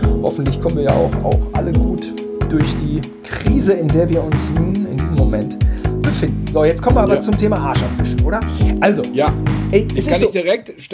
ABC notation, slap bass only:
X:1
M:4/4
L:1/16
Q:"Swing 16ths" 1/4=70
K:G#phr
V:1 name="Slap bass" clef=bass
F,,, z F,,,2 C,, F,,, z C,, z3 F,,,3 z2 | G,,, z G,,,2 D,, G,,, z D,, z3 G,,,4- G,,, | G,,, z G,,,2 D,, G,,, z D,, z3 G,,,4- G,,, |]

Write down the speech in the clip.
Hoffentlich kommen wir ja auch, auch alle gut durch die Krise, in der wir uns nun in diesem Moment befinden. So, jetzt kommen wir aber Ja. zum Thema Arsch abwischen, oder? Also, Ja. ey, Ich kann so, nicht direkt,